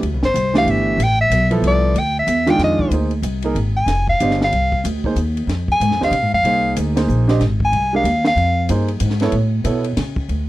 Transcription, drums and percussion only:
0.03 ride medium
0.23 snare medium
0.35 hi-hat pedal medium
0.35 ride medium
0.55 snare medium
0.55 ride medium
0.68 ride medium
1.00 hi-hat pedal medium
1.00 ride medium
1.31 hi-hat pedal medium
1.31 ride medium
1.51 ride medium
1.64 ride medium
1.96 ride medium
2.28 hi-hat pedal medium
2.28 ride medium
2.47 snare soft
2.47 ride soft
2.59 snare soft
2.59 ride medium
2.79 kick medium
2.91 hi-hat pedal medium
2.91 ride medium
3.11 ride soft
3.23 hi-hat pedal medium
3.23 ride medium
3.42 ride soft
3.56 ride medium
3.88 snare soft
3.88 hi-hat pedal medium
3.88 ride medium
4.07 kick soft
4.20 hi-hat pedal medium
4.20 ride medium
4.31 snare soft
4.41 snare soft
4.53 ride medium
4.72 kick medium
4.85 hi-hat pedal medium
4.85 ride medium
5.04 kick soft
5.16 hi-hat pedal medium
5.16 ride medium
5.37 ride soft
5.49 snare soft
5.49 ride medium
5.68 kick medium
5.81 hi-hat pedal medium
5.81 ride medium
5.91 snare soft
6.02 snare soft
6.13 ride medium
6.45 ride medium
6.76 hi-hat pedal medium
6.76 ride medium
6.97 snare medium
6.97 ride medium
7.09 hi-hat pedal medium
7.29 snare soft
7.29 ride soft
7.41 snare soft
7.41 ride medium
7.60 kick medium
7.73 ride medium
8.05 hi-hat pedal medium
8.05 ride medium
8.25 snare medium
8.37 ride medium
8.69 hi-hat pedal medium
8.69 ride medium
8.88 ride soft
9.00 hi-hat pedal medium
9.00 ride medium
9.10 snare soft
9.20 snare soft
9.20 ride medium
9.32 ride medium
9.65 hi-hat pedal medium
9.65 ride medium
9.84 ride soft
9.97 snare soft
9.97 ride medium
10.16 kick medium
10.29 ride medium

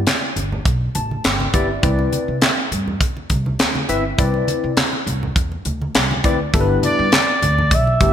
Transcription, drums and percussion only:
0.07 snare loud
0.07 clap medium
0.07 closed hi-hat medium
0.07 muted conga soft
0.07 high conga soft
0.36 closed hi-hat medium
0.36 low conga medium
0.52 low conga medium
0.65 kick loud
0.65 closed hi-hat medium
0.95 closed hi-hat medium
0.95 high conga medium
1.11 high conga medium
1.24 snare loud
1.24 clap medium
1.24 closed hi-hat medium
1.40 high conga medium
1.54 kick medium
1.54 closed hi-hat medium
1.83 kick loud
1.83 closed hi-hat medium
1.83 muted conga soft
1.99 muted conga soft
2.13 closed hi-hat medium
2.13 high conga medium
2.42 snare loud
2.42 clap medium
2.42 closed hi-hat medium
2.42 high conga medium
2.72 closed hi-hat medium
2.72 low conga medium
2.88 low conga medium
3.01 kick loud
3.01 closed hi-hat medium
3.01 muted conga soft
3.17 muted conga soft
3.30 kick medium
3.30 closed hi-hat medium
3.30 high conga medium
3.46 high conga medium
3.59 snare loud
3.59 clap medium
3.59 closed hi-hat medium
3.75 high conga medium
3.89 closed hi-hat medium
4.18 kick loud
4.18 closed hi-hat medium
4.18 muted conga soft
4.34 muted conga soft
4.48 closed hi-hat medium
4.48 high conga medium
4.77 snare medium
4.77 clap medium
4.77 closed hi-hat medium
4.77 muted conga soft
4.77 high conga medium
4.93 muted conga soft
5.07 closed hi-hat medium
5.07 low conga medium
5.23 low conga medium
5.36 kick loud
5.36 closed hi-hat medium
5.36 muted conga soft
5.52 muted conga soft
5.65 closed hi-hat medium
5.65 high conga medium
5.82 high conga medium
5.95 snare loud
5.95 clap medium
5.95 closed hi-hat medium
5.95 muted conga soft
6.11 muted conga soft
6.11 high conga medium
6.24 kick medium
6.24 closed hi-hat medium
6.54 kick loud
6.54 closed hi-hat medium
6.54 muted conga soft
6.83 closed hi-hat medium
6.83 high conga medium
7.12 snare loud
7.12 clap loud
7.12 closed hi-hat medium
7.12 high conga medium
7.43 closed hi-hat medium
7.43 low conga medium
7.58 low conga medium
7.71 kick loud
7.71 closed hi-hat loud
7.87 muted conga soft
8.01 kick medium
8.01 closed hi-hat medium
8.01 high conga medium

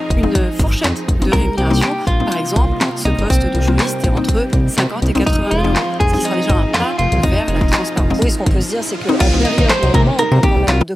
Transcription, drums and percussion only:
0.10 kick medium
0.10 closed hi-hat medium
0.35 kick medium
0.35 closed hi-hat medium
0.59 kick medium
0.59 closed hi-hat medium
0.84 snare medium
0.84 clap loud
0.84 closed hi-hat medium
1.08 kick medium
1.08 closed hi-hat medium
1.22 closed hi-hat medium
1.33 kick loud
1.33 closed hi-hat loud
1.58 closed hi-hat medium
1.82 snare medium
1.82 clap loud
1.82 closed hi-hat medium
2.07 kick medium
2.07 closed hi-hat medium
2.32 closed hi-hat loud
2.56 kick medium
2.56 closed hi-hat medium
2.81 snare medium
2.81 clap loud
2.81 closed hi-hat medium
3.05 closed hi-hat medium
3.19 closed hi-hat medium
3.30 kick loud
3.30 closed hi-hat loud
3.55 closed hi-hat medium
3.79 snare medium
3.79 clap loud
3.79 closed hi-hat medium
4.04 kick medium
4.04 closed hi-hat medium
4.28 kick loud
4.28 closed hi-hat medium
4.53 kick medium
4.53 closed hi-hat medium
4.78 snare medium
4.78 clap loud
4.78 closed hi-hat medium
5.02 closed hi-hat medium
5.15 closed hi-hat medium
5.27 kick loud
5.27 closed hi-hat loud
5.51 closed hi-hat medium
5.76 snare medium
5.76 clap loud
5.76 closed hi-hat medium
6.00 kick medium
6.00 closed hi-hat medium
6.25 closed hi-hat medium
6.50 kick medium
6.50 closed hi-hat medium
6.74 snare medium
6.74 clap loud
6.74 closed hi-hat medium
6.99 closed hi-hat medium
7.12 closed hi-hat medium
7.23 kick loud
7.23 closed hi-hat loud
7.48 closed hi-hat medium
7.61 kick medium
7.73 snare medium
7.73 clap loud
7.73 closed hi-hat medium
7.97 kick medium
7.97 closed hi-hat medium
8.22 kick medium
8.22 closed hi-hat loud
8.46 kick medium
8.46 closed hi-hat medium
9.20 kick loud
9.20 closed hi-hat loud
9.20 crash loud
9.45 closed hi-hat medium
9.58 kick loud
9.58 closed hi-hat soft
9.69 snare medium
9.69 clap loud
9.69 closed hi-hat medium
9.83 closed hi-hat medium
9.94 kick loud
9.94 closed hi-hat medium
10.19 closed hi-hat loud
10.43 kick medium
10.43 closed hi-hat medium
10.68 snare medium
10.68 clap loud
10.68 closed hi-hat loud

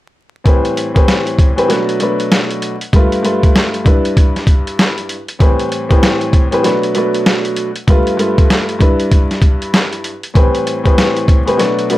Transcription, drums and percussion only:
0.46 kick loud
0.46 closed hi-hat medium
0.65 closed hi-hat soft
0.77 closed hi-hat medium
0.96 kick medium
0.96 closed hi-hat medium
1.08 snare loud
1.08 closed hi-hat loud
1.27 closed hi-hat soft
1.38 kick loud
1.38 closed hi-hat medium
1.58 closed hi-hat medium
1.70 snare soft
1.70 closed hi-hat medium
1.89 closed hi-hat soft
2.00 closed hi-hat medium
2.20 closed hi-hat medium
2.32 snare loud
2.32 closed hi-hat medium
2.51 closed hi-hat soft
2.62 closed hi-hat medium
2.81 closed hi-hat medium
2.93 kick loud
2.93 closed hi-hat medium
3.12 closed hi-hat soft
3.25 closed hi-hat medium
3.43 kick medium
3.43 closed hi-hat medium
3.56 snare loud
3.56 closed hi-hat loud
3.74 closed hi-hat soft
3.86 kick loud
3.86 closed hi-hat medium
4.05 closed hi-hat medium
4.17 kick loud
4.17 closed hi-hat medium
4.36 snare soft
4.36 closed hi-hat soft
4.47 kick medium
4.47 closed hi-hat medium
4.67 closed hi-hat medium
4.79 snare loud
4.79 closed hi-hat medium
4.98 closed hi-hat soft
5.09 closed hi-hat medium
5.28 closed hi-hat medium
5.40 kick loud
5.40 closed hi-hat medium
5.60 closed hi-hat medium
5.72 closed hi-hat medium
5.91 kick medium
5.91 closed hi-hat medium
6.03 snare loud
6.03 closed hi-hat loud
6.21 closed hi-hat soft
6.33 kick medium
6.33 closed hi-hat medium
6.52 closed hi-hat medium
6.64 snare soft
6.64 closed hi-hat medium
6.83 closed hi-hat soft
6.95 closed hi-hat medium
7.14 closed hi-hat medium
7.26 snare loud
7.26 closed hi-hat medium
7.45 closed hi-hat medium
7.56 closed hi-hat medium
7.76 closed hi-hat medium
7.88 kick loud
7.88 closed hi-hat medium
8.07 closed hi-hat medium
8.19 closed hi-hat medium
8.38 kick medium
8.38 closed hi-hat medium
8.50 snare loud
8.50 closed hi-hat loud
8.69 closed hi-hat medium
8.81 kick medium
8.81 closed hi-hat medium
9.00 closed hi-hat medium
9.12 kick loud
9.12 closed hi-hat medium
9.31 snare soft
9.31 closed hi-hat soft
9.42 kick medium
9.42 closed hi-hat medium
9.62 closed hi-hat medium
9.74 snare loud
9.74 closed hi-hat loud
9.93 closed hi-hat medium
10.04 closed hi-hat medium
10.23 closed hi-hat medium
10.35 kick loud
10.35 closed hi-hat medium
10.55 closed hi-hat soft
10.67 closed hi-hat medium
10.86 kick medium
10.86 closed hi-hat medium
10.98 snare loud
10.98 closed hi-hat loud
11.17 closed hi-hat soft
11.28 kick medium
11.28 closed hi-hat medium
11.48 closed hi-hat medium
11.59 snare soft
11.59 closed hi-hat medium
11.79 closed hi-hat soft
11.90 closed hi-hat medium

